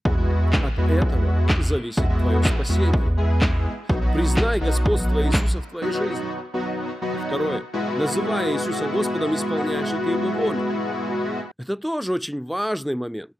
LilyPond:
<<
  \new Staff \with { instrumentName = "Analog polysynth" } { \time 4/4 \key e \major \tempo 4 = 125 <gis b e' fis'>16 <gis b e' fis'>4 r16 <gis b e' fis'>4. r4 | <gis b e' fis'>16 <gis b e' fis'>4 r16 <gis b e' fis'>8. r16 <gis b e' gis'>4~ <gis b e' gis'>16 r16 | <fis b dis' fis'>16 <fis b dis' fis'>4 r16 <fis b dis' fis'>4. r4 | <fis b dis' fis'>16 <fis b dis' fis'>4 r16 <fis b dis' fis'>8. r16 <fis b dis' fis'>4~ <fis b dis' fis'>16 r16 |
<gis b e' fis'>1~ | <gis b e' fis'>1 | }
  \new Staff \with { instrumentName = "Analog synth bass" } { \clef bass \time 4/4 \key e \major e,4. e,8. e,4.~ e,16 | e,4. e,8. e,4.~ e,16 | b,,4. b,,8. b,,4.~ b,,16 | r1 |
r1 | r1 | }
  \new DrumStaff \with { instrumentName = "Drums" } \drummode { \time 4/4 bd4 <hc bd sn>4 bd4 <hc bd sn>4 | bd4 <hc bd sn>4 bd4 <hc bd sn>4 | bd4 <hc bd sn>4 bd4 <hc bd sn>4 | r4 r4 r4 r4 |
r4 r4 r4 r4 | r4 r4 r4 r4 | }
>>